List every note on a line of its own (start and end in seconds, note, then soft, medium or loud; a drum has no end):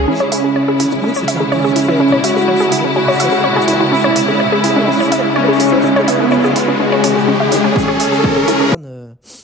0.08 8.75 C#3 medium
0.08 8.75 G#3 medium
0.08 1.43 C#4 loud
0.08 0.16 C#4 loud
0.08 7.74 E4 medium
0.08 riser medium
0.20 0.27 C#5 loud
0.32 0.37 E5 medium
0.32 open hi-hat loud
0.44 0.51 G#4 medium
0.56 0.64 C#5 loud
0.68 0.75 G#4 loud
0.80 0.91 E4 medium
0.80 open hi-hat medium
0.92 1.00 C#4 medium
1.04 1.09 C#4 medium
1.16 1.23 C#5 loud
1.28 1.33 E5 loud
1.28 open hi-hat loud
1.40 1.48 G#4 medium
1.52 2.15 C#4 medium
1.52 1.60 C#5 loud
1.64 1.72 G#4 loud
1.76 1.87 E4 medium
1.76 open hi-hat medium
1.88 1.96 E4 loud
2.00 2.08 C#4 loud
2.12 2.20 C#5 loud
2.24 2.87 F#4 loud
2.24 2.29 E5 medium
2.24 open hi-hat loud
2.36 2.44 G#4 medium
2.48 2.56 C#5 loud
2.60 2.68 G#4 loud
2.72 2.83 E4 medium
2.72 open hi-hat medium
2.84 2.91 C#4 medium
2.96 3.01 C#4 medium
2.96 3.83 F#4 loud
3.08 3.15 C#5 loud
3.20 3.25 E5 loud
3.20 open hi-hat loud
3.32 3.39 G#4 medium
3.44 3.52 C#5 loud
3.56 3.63 G#4 loud
3.68 3.79 E4 medium
3.68 open hi-hat loud
3.80 3.87 E4 loud
3.92 4.00 C#4 loud
3.92 5.27 E4 loud
4.04 4.11 C#5 loud
4.16 4.21 E5 medium
4.16 open hi-hat loud
4.28 4.35 G#4 medium
4.40 4.48 C#5 loud
4.52 4.59 G#4 loud
4.64 4.75 E4 medium
4.64 open hi-hat medium
4.76 4.83 C#4 medium
4.88 4.93 C#4 medium
5.00 5.08 C#5 loud
5.12 5.17 E5 loud
5.12 open hi-hat loud
5.24 5.31 G#4 medium
5.36 5.99 C#4 loud
5.36 5.44 C#5 loud
5.48 5.55 G#4 loud
5.60 5.71 E4 medium
5.60 open hi-hat loud
5.72 5.79 E4 loud
5.84 5.92 C#4 loud
5.96 6.03 C#5 loud
6.08 6.71 B3 loud
6.08 6.12 E5 medium
6.08 open hi-hat loud
6.20 6.27 G#4 medium
6.32 6.40 C#5 loud
6.44 6.51 G#4 loud
6.56 6.67 E4 medium
6.56 open hi-hat medium
6.68 6.75 C#4 medium
6.80 7.67 G#3 loud
6.80 6.85 C#4 medium
6.92 6.99 C#5 loud
7.04 7.15 C#4 loud
7.04 open hi-hat loud
7.16 7.23 G#4 medium
7.28 7.39 C#4 medium
7.40 7.45 E5 medium
7.52 7.60 C#4 medium
7.52 open hi-hat loud
7.64 7.71 C#4 loud
7.76 8.75 C#4 loud
7.76 7.84 C#4 loud
7.76 8.75 G#4 medium
7.76 kick loud
7.88 7.95 C#5 loud
8.00 8.05 E5 medium
8.00 open hi-hat loud
8.12 8.20 G#4 medium
8.24 8.32 C#5 loud
8.24 kick loud
8.36 8.43 G#4 loud
8.48 8.59 E4 medium
8.48 open hi-hat medium
8.60 8.68 C#4 medium